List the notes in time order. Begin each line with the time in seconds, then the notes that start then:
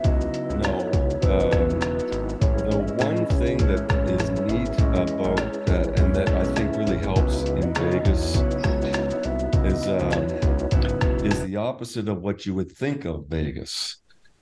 Already playing: D#4 E4 F#4 B4
0.02 C#2 C#3 F#3 B3 E4 D#5, kick, closed hi-hat, shaker
0.21 shaker
0.34 closed hi-hat, shaker
0.49 C#2 F#3 B3 E4, shaker
0.63 C#5, cross-stick, clap, closed hi-hat, shaker
0.80 shaker
0.93 C#2, kick, closed hi-hat, shaker
1.10 shaker
1.21 G#1 C#3 F#3 B3 E4 B4, kick, closed hi-hat, shaker
1.40 shaker
1.51 E1 C#3 F#3 B3 E4, kick, cross-stick, clap, closed hi-hat, shaker
1.70 shaker
1.81 B4, cross-stick, clap, closed hi-hat, shaker
1.98 F#3 B3 E4, shaker
2.12 G#1, closed hi-hat, shaker
2.29 shaker
2.38 A1 E3 G#3 C#4 E4 G#4 C#5, kick, closed hi-hat, shaker
2.43 B4
2.58 shaker
2.71 closed hi-hat, shaker
2.79 E5
2.86 G#3 C#4 E4 D#5, shaker
2.99 A2, cross-stick, clap, closed hi-hat, shaker
3.16 shaker
3.29 C#2 C#5, kick, closed hi-hat, shaker
3.46 shaker
3.58 A2 E3 G#3 C#4 E4 C#5, kick, closed hi-hat, shaker
3.76 shaker
3.88 A1 A2 E3 G#3 C#4 E4, kick, cross-stick, clap, closed hi-hat, shaker
4.07 shaker
4.19 cross-stick, clap, closed hi-hat, shaker
4.34 G#3 C#4 E4, shaker
4.48 G#1 E5, closed hi-hat, shaker
4.65 shaker
4.77 A1 E3 G#3 C#4 E4 D#5, kick, closed hi-hat, shaker
4.95 shaker
5.07 closed hi-hat, shaker
5.23 A1 G#3 C#4 E4, shaker
5.37 C#5, cross-stick, clap, closed hi-hat, shaker
5.53 shaker
5.67 A1, kick, closed hi-hat, shaker
5.84 shaker
5.97 E2 A2 E3 G#3 C#4 E4 C#5, kick, closed hi-hat, shaker
6.14 shaker
6.27 B1 A2 E3 G#3 C#4 E4, kick, cross-stick, clap, closed hi-hat, shaker
6.44 B1, shaker
6.56 C#2 E5, cross-stick, clap, closed hi-hat, shaker
6.72 G#3 C#4 E4, shaker
6.87 A1, closed hi-hat, shaker
7.03 A1, shaker
7.13 C#2 C#3 F#3 B3 D#4 E4 F#4, kick, closed hi-hat, shaker
7.17 E4 B4
7.33 shaker
7.46 closed hi-hat, shaker
7.61 F#3 B3 E4 D#5, shaker
7.75 C#3, cross-stick, clap, closed hi-hat, shaker
7.91 shaker
8.05 E2 C#5, kick, closed hi-hat, shaker
8.22 shaker
8.33 C#3 F#3 B3 E4 C#5, kick, closed hi-hat, shaker
8.51 shaker
8.63 C#2 C#3 F#3 B3 E4, kick, cross-stick, clap, closed hi-hat, shaker
8.81 shaker
8.93 cross-stick, clap, closed hi-hat, shaker
9.09 F#3 B3 E4, shaker
9.23 C2 E5, closed hi-hat, shaker
9.39 shaker
9.53 C#2 C#3 F#3 B3 E4 D#5, kick, closed hi-hat, shaker
9.69 shaker
9.83 closed hi-hat, shaker
9.98 C#2 F#3 B3 E4, shaker
10.11 C#5, cross-stick, clap, closed hi-hat, shaker
10.28 shaker
10.42 C#2, kick, closed hi-hat, shaker
10.59 shaker
10.71 G#1 C#3 F#3 B3 E4 B4, kick, closed hi-hat, shaker
10.88 shaker
11.01 E1 C#3 F#3 B3 E4, kick, cross-stick, clap, closed hi-hat, shaker
11.18 shaker
11.31 B4, cross-stick, clap, closed hi-hat, shaker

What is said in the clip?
no. Um, the one thing that is neat about uh, and that I think really helps in Vegas is um, is the opposite of what you would think of Vegas.